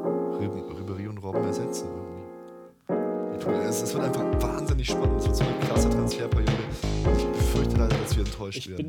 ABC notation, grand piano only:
X:1
M:4/4
L:1/16
Q:"Swing 16ths" 1/4=84
K:Bbdor
V:1 name="Grand piano"
[F,B,CDA]6 z [F,B,CDA]6- [F,B,CDA] z2 | [_G,B,_CEA]3 [G,B,CEA]3 [F,A,=CE=G] [F,A,CEG]3 z [F,A,CEG] [F,A,CEG]2 [F,A,CEG]2 | [F,B,CDA]6 z [F,B,CDA]6- [F,B,CDA] z2 |]